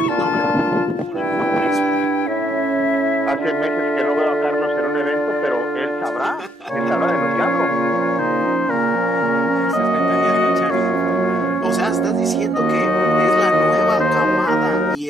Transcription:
Already playing: clarinet E4
0.08 bassoon A#2, french horn D4, clarinet D4, oboe F4, flute A5
0.61 french horn F4
1.14 bassoon G2, clarinet D4, french horn E4, oboe E4, flute G5
1.69 french horn D4
2.25 bassoon A2, clarinet C#4, french horn C#4, oboe E4, flute E5
3.38 bassoon D3, clarinet D4, oboe F4, french horn A4, flute E5
4.49 clarinet D4, oboe F4, flute D5
6.69 bassoon A#2, french horn C#3, clarinet A#3, flute F4, oboe C#5
6.94 french horn F3, clarinet C#4
7.19 french horn C#3, clarinet A#3
7.43 french horn F3, clarinet C#4
7.67 bassoon A#2, french horn C#3, clarinet A#3
7.94 french horn F3, clarinet C#4
8.19 french horn C#3, clarinet A#3, flute D#4, oboe C5
8.44 french horn F3, clarinet C#4
8.68 bassoon A#2, french horn C#3, clarinet A#3, flute C#4, oboe A#4
8.95 french horn F3, clarinet C#4
9.22 french horn C#3, clarinet A#3
9.48 french horn F3, clarinet C#4
9.73 bassoon F#2, french horn F#3, clarinet A#3, flute F#4, oboe D#5
10.00 french horn F3, clarinet C#4
10.24 french horn F#3, clarinet A#3
10.47 french horn F3, clarinet C#4
10.69 bassoon F#2, french horn F#3, clarinet A#3, flute F4, oboe C#5
10.92 french horn F3, clarinet C#4
11.14 french horn F#3, clarinet A#3
11.37 french horn F3, clarinet C#4
11.61 bassoon F#2, french horn F#3, clarinet A#3
11.84 french horn F3, clarinet C#4
12.09 french horn F#3, clarinet A#3
12.33 french horn F3, clarinet C#4
12.55 bassoon D#2, french horn D#3, clarinet A#3, flute F#4, oboe D#5
12.81 french horn F#3, clarinet D#4
13.05 french horn D#3, clarinet A#3
13.28 french horn F#3, clarinet D#4
13.51 bassoon D#2, french horn D#3, clarinet A#3
13.76 french horn F#3, clarinet D#4
13.99 french horn D#3, clarinet A#3, flute D#4, oboe C5
14.24 french horn F#3, clarinet D#4
14.48 bassoon D#2, french horn D#3, clarinet A#3, flute D#4, oboe A#4
14.72 french horn F#3, clarinet D#4

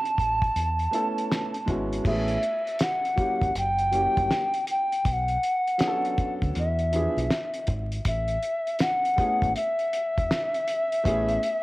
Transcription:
Already playing: recorder A5
0.05 closed hi-hat
0.18 fingered electric bass A1, kick, closed hi-hat
0.42 kick, closed hi-hat
0.56 fingered electric bass E2, closed hi-hat
0.79 closed hi-hat
0.91 grand piano A3 B3 C#4 E4 A4, closed hi-hat
1.18 closed hi-hat
1.32 snare, closed hi-hat
1.54 closed hi-hat
1.66 fingered electric bass G#1, grand piano G#3 B3 C#4 E4 F#4, kick, closed hi-hat
1.93 closed hi-hat
2.04 fingered electric bass A1, grand piano A3 B3 C#4 E4 G#4, recorder E5, kick, crash
2.28 closed hi-hat
2.43 closed hi-hat
2.67 closed hi-hat
2.79 recorder F#5, snare, closed hi-hat
3.05 closed hi-hat
3.16 grand piano F#3 A#3 C#4 E4 G4, kick, closed hi-hat
3.42 fingered electric bass G#1, kick, closed hi-hat
3.55 fingered electric bass F#1, recorder G5, closed hi-hat
3.79 closed hi-hat
3.91 grand piano F#3 A#3 C#4 E4 G4, closed hi-hat
4.17 fingered electric bass G1, kick, closed hi-hat
4.31 snare, closed hi-hat
4.54 closed hi-hat
4.67 closed hi-hat
4.71 recorder G5
4.92 closed hi-hat
5.05 fingered electric bass B1, kick, closed hi-hat
5.09 recorder F#5 G5
5.28 closed hi-hat
5.43 closed hi-hat
5.67 closed hi-hat
5.78 grand piano F#3 B3 C#4 D4 G#4, snare, closed hi-hat
5.87 grand piano A4
6.05 closed hi-hat
6.18 kick, closed hi-hat
6.42 fingered electric bass D2, kick, closed hi-hat
6.55 fingered electric bass E2, closed hi-hat
6.59 recorder E5
6.79 closed hi-hat
6.92 grand piano F3 B3 D4 E4 G#4, closed hi-hat
7.17 fingered electric bass B1, closed hi-hat
7.30 snare, closed hi-hat
7.54 closed hi-hat
7.67 fingered electric bass G#1, kick, closed hi-hat
7.92 closed hi-hat
8.05 fingered electric bass A1, recorder E5, kick, closed hi-hat
8.28 closed hi-hat
8.43 closed hi-hat
8.67 closed hi-hat
8.79 recorder F#5, snare, closed hi-hat
9.05 closed hi-hat
9.16 grand piano A3 B3 C#4 E4 G#4, kick, closed hi-hat
9.42 fingered electric bass G#1, kick, closed hi-hat
9.56 recorder E5, closed hi-hat
9.79 closed hi-hat
9.93 closed hi-hat
10.18 fingered electric bass E1, kick, closed hi-hat
10.31 snare, closed hi-hat
10.54 closed hi-hat
10.68 closed hi-hat
10.92 closed hi-hat
11.03 fingered electric bass A1, grand piano A3 B3 C#4 E4 G#4, kick, closed hi-hat
11.29 closed hi-hat
11.43 closed hi-hat

